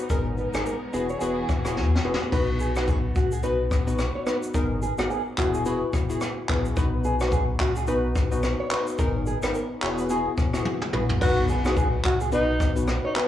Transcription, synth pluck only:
0.10 0.50 B3 medium
0.10 0.50 D#4 medium
0.10 0.50 G#4 medium
0.10 0.50 A#4 loud
0.54 0.72 B3 medium
0.54 0.72 D#4 medium
0.54 0.73 G#4 medium
0.54 0.73 A#4 medium
0.93 1.19 B3 medium
0.93 1.19 E4 medium
0.93 1.19 F#4 medium
0.93 1.20 G#4 loud
1.21 1.42 B3 medium
1.21 1.42 E4 medium
1.21 1.42 F#4 medium
1.21 1.42 G#4 loud
1.65 1.83 B3 medium
1.65 1.84 E4 medium
1.65 1.84 F#4 medium
1.65 1.84 G#4 medium
2.04 2.25 B3 medium
2.04 2.26 E4 medium
2.04 2.26 F#4 medium
2.04 2.26 G#4 medium
2.32 2.72 B3 medium
2.32 2.72 D#4 medium
2.32 2.72 F#4 medium
2.32 2.72 B4 loud
2.76 2.94 B3 medium
2.76 2.95 D#4 medium
2.76 2.95 F#4 medium
2.76 2.95 B4 medium
3.43 3.64 B3 medium
3.43 3.64 D#4 medium
3.43 3.64 F#4 medium
3.43 3.64 B4 loud
3.87 4.06 B3 medium
3.87 4.06 D#4 medium
3.87 4.06 F#4 medium
3.87 4.06 B4 medium
4.26 4.48 B3 medium
4.26 4.48 D#4 medium
4.26 4.48 F#4 medium
4.26 4.48 B4 medium
4.54 4.94 B3 medium
4.54 4.94 D#4 medium
4.54 4.95 G#4 medium
4.54 4.95 A#4 loud
4.98 5.17 B3 medium
4.98 5.17 D#4 medium
4.98 5.17 G#4 medium
4.98 5.17 A#4 medium
5.38 5.64 B3 medium
5.38 5.64 E4 medium
5.38 5.64 F#4 medium
5.38 5.64 G#4 loud
5.66 5.87 B3 medium
5.66 5.87 E4 medium
5.66 5.87 F#4 medium
5.66 5.87 G#4 loud
6.09 6.28 B3 medium
6.09 6.28 E4 medium
6.09 6.28 F#4 medium
6.09 6.28 G#4 medium
6.49 6.70 B3 medium
6.49 6.70 E4 medium
6.49 6.70 F#4 medium
6.49 6.70 G#4 medium
6.76 7.17 B3 loud
6.76 7.17 D#4 medium
6.76 7.17 F#4 medium
6.76 7.17 B4 loud
7.21 7.39 B3 medium
7.21 7.39 D#4 medium
7.21 7.39 F#4 medium
7.21 7.39 B4 medium
7.88 8.09 B3 medium
7.88 8.09 D#4 medium
7.88 8.09 F#4 medium
7.88 8.09 B4 loud
8.31 8.50 B3 medium
8.31 8.50 D#4 medium
8.31 8.50 F#4 medium
8.31 8.50 B4 medium
8.71 8.92 B3 medium
8.71 8.92 D#4 medium
8.71 8.92 F#4 medium
8.71 8.92 B4 medium
8.99 9.39 B3 medium
8.99 9.39 D#4 medium
8.99 9.39 G#4 medium
8.99 9.39 A#4 loud
9.42 9.61 B3 medium
9.42 9.61 D#4 medium
9.42 9.61 G#4 medium
9.42 9.62 A#4 medium
9.82 10.08 B3 medium
9.82 10.08 E4 medium
9.82 10.08 F#4 medium
9.82 10.08 G#4 loud
10.10 10.31 B3 medium
10.10 10.31 E4 medium
10.10 10.31 F#4 medium
10.10 10.31 G#4 loud
10.54 10.72 B3 medium
10.54 10.72 E4 medium
10.54 10.72 F#4 medium
10.54 10.73 G#4 medium
10.93 11.14 B3 medium
10.93 11.14 E4 medium
10.93 11.14 F#4 medium
10.93 11.14 G#4 medium
11.21 11.61 B3 medium
11.21 11.61 D#4 medium
11.21 11.61 F#4 medium
11.21 11.61 B4 loud
11.65 11.83 B3 medium
11.65 11.84 D#4 medium
11.65 11.84 F#4 medium
11.65 11.84 B4 medium
12.32 12.53 B3 medium
12.32 12.53 D#4 medium
12.32 12.53 F#4 medium
12.32 12.53 B4 loud
12.75 12.94 B3 medium
12.75 12.94 D#4 medium
12.75 12.95 F#4 medium
12.75 12.95 B4 medium
13.15 13.27 B3 medium
13.15 13.27 D#4 medium
13.15 13.27 F#4 medium
13.15 13.27 B4 medium

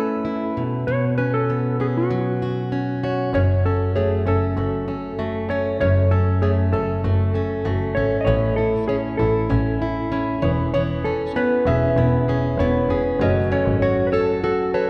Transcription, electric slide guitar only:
0.00 0.52 A4 medium
0.87 1.17 C#5 medium
1.18 1.33 B4 medium
1.34 1.79 A4 medium
1.81 1.86 G#4 medium
1.98 3.00 F#4 medium
3.04 3.34 C#5 medium
3.35 3.63 C#5 medium
3.66 3.95 A4 medium
3.96 4.24 G#4 medium
4.28 5.54 A4 medium
5.50 5.80 C#5 medium
5.81 6.12 C#5 medium
6.11 6.40 A4 medium
6.42 6.50 G#4 medium
6.73 8.00 A4 medium
7.95 8.18 C#5 medium
8.21 8.55 C#5 medium
8.21 8.27 D#5 medium
8.56 8.86 A4 medium
8.88 8.96 G#4 medium
9.17 10.46 A4 medium
10.42 10.51 C#5 medium
10.74 10.82 C#5 medium
11.04 11.36 A4 medium
11.36 11.68 B4 medium
11.67 12.86 E5 loud
12.59 13.22 C#5 medium
13.22 13.52 D#5 medium
13.52 13.81 C#5 medium
13.82 14.07 C#5 medium
14.07 14.12 B4 medium
14.13 14.41 A4 medium
14.44 14.72 A4 medium
14.74 14.89 B4 medium

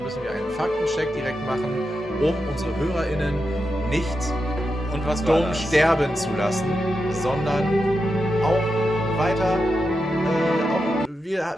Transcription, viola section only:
0.00 1.16 B3 medium
1.15 2.11 A3 medium
2.12 2.62 G3 medium
2.62 3.12 F#3 medium
3.11 3.61 G3 medium
3.59 4.10 A3 medium
4.08 5.08 B3 medium
5.09 5.57 A3 medium
5.58 6.06 G3 medium
6.05 7.01 F#3 medium
7.01 7.48 A3 medium
7.48 7.96 G3 medium
7.97 8.91 F#3 medium
8.93 9.40 E3 loud
9.41 9.89 E3 loud
9.91 10.40 F#3 medium
10.40 11.05 B3 loud

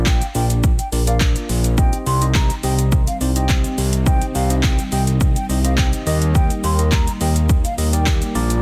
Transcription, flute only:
0.06 0.26 G5 medium
0.35 0.45 G5 medium
0.79 0.88 G5 medium
1.07 1.17 F5 medium
1.78 1.98 G5 loud
2.06 2.26 C6 medium
2.35 2.55 A#5 medium
2.63 2.74 G5 medium
3.07 3.17 F5 medium
3.36 3.56 G5 medium
4.06 4.26 G5 loud
4.35 4.55 F5 medium
4.63 4.83 G5 medium
4.92 5.02 G5 medium
5.36 5.45 G5 medium
5.64 5.74 F5 medium
5.78 5.88 G5 medium
6.06 6.17 D#5 medium
6.35 6.55 G5 loud
6.64 6.83 C6 medium
6.92 7.12 A#5 medium
7.21 7.31 G5 medium
7.64 7.74 F5 medium
7.93 8.13 G5 medium

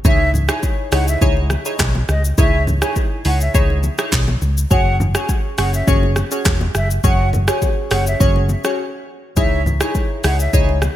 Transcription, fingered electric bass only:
0.05 0.49 C#2 loud
0.92 1.14 C#2 medium
1.22 1.55 C#2 loud
1.80 2.02 B1 loud
2.09 2.31 C#2 medium
2.38 2.82 C#2 loud
3.25 3.47 C#2 loud
3.55 3.88 C#2 loud
4.13 4.35 B1 loud
4.42 4.64 C#2 loud
4.71 5.15 F#1 loud
5.58 5.80 F#1 medium
5.88 6.21 F#1 loud
6.46 6.68 E1 loud
6.75 6.97 F#1 loud
7.04 7.48 F#1 loud
7.91 8.13 F#1 medium
8.20 8.54 F#1 loud
9.37 9.81 C#2 loud
10.24 10.46 C#2 loud
10.53 10.87 C#2 loud

